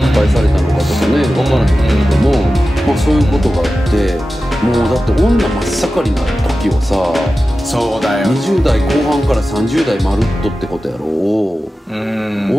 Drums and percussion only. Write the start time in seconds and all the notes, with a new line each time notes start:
0.04 snare, tambourine
0.14 snare, clap, closed hi-hat, tambourine
0.26 kick
0.36 kick, closed hi-hat, open hi-hat, tambourine
0.48 tambourine
0.58 closed hi-hat, tambourine
0.69 closed hi-hat
0.80 open hi-hat, tambourine
0.91 tambourine
1.02 snare, clap, closed hi-hat, tambourine
1.24 closed hi-hat, open hi-hat, tambourine
1.35 snare, tambourine
1.46 closed hi-hat, tambourine
1.57 kick
1.67 kick, closed hi-hat, open hi-hat, tambourine
1.79 tambourine
1.89 snare, clap, closed hi-hat, tambourine
2.01 snare
2.11 snare, closed hi-hat, open hi-hat, tambourine
2.23 kick, tambourine
2.33 snare, closed hi-hat, tambourine
2.45 kick
2.55 kick, closed hi-hat, open hi-hat, tambourine
2.66 tambourine
2.77 clap, closed hi-hat, open hi-hat, tambourine
2.88 closed hi-hat
2.99 kick, closed hi-hat, open hi-hat, tambourine
3.10 tambourine
3.21 kick, closed hi-hat, tambourine
3.32 snare
3.43 snare, closed hi-hat, tambourine
3.54 snare, tambourine
3.64 snare, clap, closed hi-hat, tambourine
3.76 kick
3.86 kick, closed hi-hat, tambourine
3.98 tambourine
4.08 closed hi-hat, tambourine
4.19 closed hi-hat
4.30 open hi-hat, tambourine
4.41 tambourine
4.52 snare, clap, closed hi-hat, tambourine
4.74 closed hi-hat, tambourine
4.85 snare, tambourine
4.96 closed hi-hat, tambourine
5.07 kick
5.18 kick, closed hi-hat, tambourine
5.29 tambourine
5.40 snare, clap, closed hi-hat, tambourine
5.51 snare
5.61 snare, closed hi-hat, tambourine
5.67 snare, closed hi-hat
5.73 snare, closed hi-hat, tambourine
5.78 snare, closed hi-hat
5.83 snare, closed hi-hat, tambourine
6.05 kick, closed hi-hat, tambourine
6.17 snare, closed hi-hat, tambourine
6.27 clap, tambourine
6.39 kick, closed hi-hat
6.49 snare, closed hi-hat, tambourine
6.61 tambourine
6.71 kick, closed hi-hat, tambourine
6.83 snare
6.93 snare, closed hi-hat, tambourine
7.04 snare, tambourine
7.15 snare, clap, closed hi-hat, tambourine
7.26 kick
7.37 kick, closed hi-hat, tambourine
7.48 tambourine
7.58 closed hi-hat, tambourine
7.70 closed hi-hat
7.81 open hi-hat, tambourine
7.92 tambourine
8.03 snare, clap, closed hi-hat, tambourine
8.24 closed hi-hat, tambourine
8.36 snare, tambourine
8.46 closed hi-hat, tambourine
8.58 kick
8.68 kick, closed hi-hat, tambourine
8.79 tambourine
8.90 snare, clap, closed hi-hat, tambourine
9.01 snare
9.12 snare, closed hi-hat, tambourine
9.23 kick, tambourine
9.34 closed hi-hat, tambourine
9.56 closed hi-hat, tambourine
9.67 tambourine
9.77 snare, clap, closed hi-hat, tambourine
9.99 kick, closed hi-hat, tambourine
10.11 tambourine
10.22 snare, floor tom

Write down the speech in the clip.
他界されたのかとかね分からへんけれども、まあ、そういうことがあって、もうだって女真っ盛りな時はさ、そうだよね。20代後半から30代まるっとってことやろ。うん。